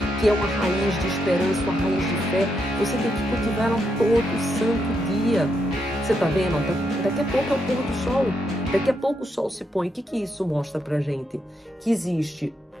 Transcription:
Already playing: C#3 G#3 C#4
0.03 C#2, kick, crash
0.22 C#2, kick, crash
0.42 C#2 C#3 G#3 C#4, kick, crash
0.61 C#2 C#3 G#3 C#4, snare, crash
0.82 C#2, crash
1.00 F#1 F#2 C#3 F#3, kick, crash
1.21 crash
1.40 F#1, snare, crash
1.60 kick, crash
1.79 F#1, kick, crash
1.98 F#1 F#2 C#3 F#3, kick, crash
2.18 F#1 F#2 C#3 F#3, snare
2.39 snare
2.57 C#2 C#3 G#3 C#4, kick, open hi-hat
2.78 C#2, open hi-hat
2.98 B2, snare, open hi-hat
3.17 C#2, kick, open hi-hat
3.37 C#2, kick, open hi-hat
3.57 F2, open hi-hat
3.77 G#2, snare, open hi-hat
3.96 G#1, open hi-hat
4.15 F#1 F#2 C#3 F#3, kick, open hi-hat
4.36 F#1, open hi-hat
4.55 F#1, snare, open hi-hat
4.75 D#2, kick, open hi-hat
4.94 F#1, kick, open hi-hat
5.14 F#1, open hi-hat
5.33 F#1, snare, open hi-hat
5.53 B1, open hi-hat
5.71 C#2 C#3 G#3 C#4, kick, open hi-hat
5.92 C#2, open hi-hat
6.11 B2, snare, open hi-hat
6.31 C#2, kick, open hi-hat
6.50 C#2, kick, open hi-hat
6.70 F2, open hi-hat
6.90 G#2, snare, open hi-hat
7.10 G#1, open hi-hat
7.28 F#1 F#2 C#3 F#3, kick, open hi-hat
7.49 F#1, open hi-hat
7.68 F#1, snare, open hi-hat
7.88 D#2, kick, open hi-hat
8.08 F#1, kick, snare
8.28 F#1
8.48 F#1, snare
8.65 F#1 F#2 C#3 F#3, kick, crash

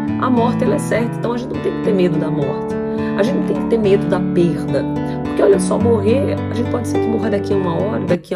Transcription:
Already playing: A3
0.08 A2
0.37 E3
0.65 B2
0.95 C#3
1.24 D2
1.54 D3
1.84 F#3
2.14 A3
2.42 A4
2.70 A3
2.98 D3
3.27 F#3
3.55 D2
3.84 D3
4.13 F#3
4.40 B3
4.68 D4
4.96 B3
5.25 D3
5.53 F#3
5.80 G2
6.08 D3
6.37 B3
6.65 D4
6.95 G4
7.22 D4
7.51 D3
7.80 B3
8.08 A2 E3 A3 C#4 G4

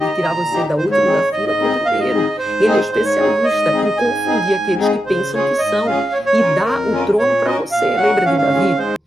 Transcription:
Already playing: D#3 D#5
0.00 D#4 G4
0.24 A#2 A#5
0.52 A#3 D#4 G4
0.78 G#2 C5
0.91 C#5
1.06 C4 D#4 G#4
1.32 G#2 D#5
1.47 D#5
1.61 C4 D#4 G#4
1.86 G#2 F5
2.00 D#5
2.12 C4 D#4 G#4
2.39 G#2 C5
2.66 C4 D#4 G#4
2.92 G#2 C5
3.05 C#5
3.19 C4 D#4 G#4
3.44 G#2 D#5
3.73 C4 D#4 G#4
3.85 D#5
3.98 G#2 G#5
4.25 C4 D#4 G#4
4.52 G#2
4.78 C4 D#4 G#4
5.06 C#3 C5
5.34 C#4 F4 G#4 C#5
5.58 G#2 D#5
5.87 C#4 F4 G#4 F5
6.12 A#2 C#5
6.26 C#5
6.40 C#4 F4 A#4
6.65 F2 A#4
6.92 C#4 F4 A#4
7.19 A#2 C#5
7.45 C#4 F#4 A#4 D#5
7.71 A#2 F5
7.97 C#4 F#4 A#4 F#5
8.25 G#2 C#4 F5
8.37 C#4 F5
8.53 C#4 F4 G#4
8.78 G#2 G#3 C5

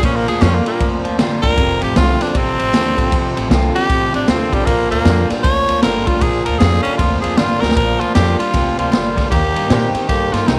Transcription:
0.03 A#1 A#2 F3 C#4, kick, ride
0.16 A#3
0.27 D2 A#2 F3 G#4, ride
0.41 F2 A#2 D3 G3 A#3 C#4 D4 F4, snare, ride
0.55 A#3
0.66 A#2 G3 A#3 D4 F4, muted upright bass stroke, ride
0.80 D2 F2 A#2 F3, kick, ride
1.04 D2 A#2 F3, ride
1.18 G1 A#2 D3 G3 A#3 D4 F4, snare, ride
1.42 D2 A#2 G3 D4 F4 A#4, kick, ride
1.56 F1 F2 C3, kick, ride
1.80 A1 F2 C3 G4, ride
1.95 C2 F2 D3 F3 A3 C4 F4, snare, ride
2.20 F2 D3 C4 D4 F4, muted upright bass stroke, snare, ride
2.34 A1 F2 C3 C4, kick, ride
2.58 A1 F2 C3, ride
2.73 D#2 F2 D3 F3 A3 C4 F4, snare, ride
2.97 A1 F2 D3 C4 F4, kick, ride
3.10 F1 F2 C3, kick, ride
3.36 A1 F2 C3, ride
3.50 C2 F2 D3 F3 A3 C4 F4, snare, ride
3.74 F2 D3 C4 F4 G4, ride
3.88 A1 F2 C3, kick, ride
4.13 A1 F2 C3 D4, ride
4.27 D#2 F2 D3 F3 A3 C4 F4, snare, ride
4.52 A1 F2 D3 G3 C4 F4, kick, ride
4.65 A#1 A#2 F3 A#3, kick, ride
4.91 D2 A#2 F3 A#3, ride
5.05 F2 A#2 D3 G3 A#3 D4 F4, snare, ride
5.30 A#2 G3 D4 F4, muted upright bass stroke, snare, ride
5.43 D2 F2 A#2 F3 C#5, kick, ride
5.68 D2 A#2 F3, ride
5.82 G1 A#2 D3 G3 A#3 D4 F4 A#4, snare, ride
6.07 D2 A#2 G3 D4 F4, kick, ride
6.21 A#1 A#2 F3 G#4, kick, ride
6.45 D2 A#2 F3 A#4, ride
6.58 F2 A#2 D3 G3 A#3 D4 G#4, snare, ride
6.63 F4
6.83 A#2 G3 C#4, muted upright bass stroke, ride
6.97 D2 F2 A#2 F3 F4, kick, ride
7.21 D2 A#2 F3 G#4, ride
7.37 G1 A#2 D3 G3 A#3 D4 F4, snare, ride
7.60 D2 A#2 G3 D4 F4 A#4, snare
7.71 snare
7.76 A#1 A#2 F3 A#4, kick, ride
8.00 D2 A#2 F3 F4, ride
8.15 F2 A#2 D3 G3 A#3 D4 F4 G4, snare, ride
8.39 A#2 G3 D4 F4, muted upright bass stroke, ride
8.53 D2 A#2 C3 F3, kick, snare, ride
8.78 D2 A#2 F3 F4, ride
8.91 G1 A#2 D3 G3, snare, ride
9.16 D2 A#2 G3, kick, snare, ride
9.30 D#2 D#3 A#3 G4, kick, snare, ride
9.55 G2 D#3 A#3, ride
9.70 A#2 D#3 G3 A#3 C4 D#4 G4, snare, ride
9.94 D#3 C4 D#4 G4, muted upright bass stroke, ride
10.08 G2 D3 D#3 A#3 G4, kick, snare, ride
10.32 G2 D#3 A#3 F4, snare, ride
10.47 C2 C3 D#3 C4 D#4, snare, ride

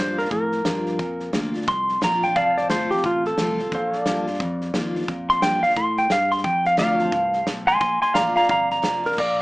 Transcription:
Already playing: G2 A#2 F3 A#3 D4 F4 C5 F5 A#5
0.18 D4 F4 A#4, snare
0.25 snare
0.31 F2 A2 A#4, kick, snare
0.52 snare
0.65 G2 F3 A#3 D4 F4, snare, hi-hat pedal
0.86 snare
0.99 F2 A#2, kick, snare
1.20 snare
1.33 D2 F3 A#3 D4 F4, snare, hi-hat pedal
1.54 D4 F4, snare
1.61 snare
1.68 C2 F2 C6, kick, snare
1.89 snare
2.01 A#1 F3 A#3 D4 F4 A#5, snare, hi-hat pedal
2.23 D4 F4 G5, snare
2.36 F1 F2 D5 F5 A5, kick, snare
2.57 D5, snare
2.62 C5
2.70 G1 F3 A3 C4 F4 C5, snare, hi-hat pedal
2.90 C4 F4 G4, muted fingered electric bass stroke, snare
2.97 snare
3.04 A1 C3 F4, kick, snare
3.25 A4, snare
3.38 C2 F3 A3 C4 F4, snare, hi-hat pedal
3.58 C4 F4, snare
3.72 A#1 A#2 C5 F5, kick, snare
3.93 snare
4.00 D5
4.06 G2 F3 A#3 D4 F4, snare, hi-hat pedal
4.27 D4 F4, snare
4.33 snare
4.40 F2, kick, snare
4.61 snare
4.74 D#2 F3 A#3 D4 F4, snare, hi-hat pedal
4.95 D4 F4, snare
5.02 snare
5.08 F2 A#2, kick, snare
5.29 C6, snare
5.42 G2 F3 A#3 D4 F4 G5, snare, hi-hat pedal
5.63 D4 F4 F5, muted fingered electric bass stroke, snare
5.70 snare
5.76 A2 C6, kick, snare
5.97 G5, snare
6.10 G2 F5, snare, hi-hat pedal
6.31 C6, snare
6.37 snare
6.44 F2 G5, kick, snare
6.65 F5, snare
6.77 D2 F3 A3 C4 F4 D5 F5, snare, hi-hat pedal
6.81 F5 A#5
6.99 C4 F4 A5, snare
7.04 C5
7.12 C2 G2, kick, snare
7.33 snare
7.47 B1 A2, snare, hi-hat pedal
7.67 G#5 C6, snare
7.80 A#1 A#2 G#5 C6, kick, snare
8.02 G#5 C6, muted fingered electric bass stroke, snare
8.14 A1 F3 A#3 D4 F4 D5 F5 A#5, snare, hi-hat pedal
8.36 D4 F4 F5 A#5, muted fingered electric bass stroke, snare
8.42 snare
8.49 G1 F2 F5 A#5, kick, snare
8.70 A#5, snare
8.82 F1 F3 A#3 D4 F4, snare, hi-hat pedal
9.03 D4 F4 A#4, snare
9.12 snare
9.17 A#1 A#2 D5 F5 A#5, kick, snare, crash

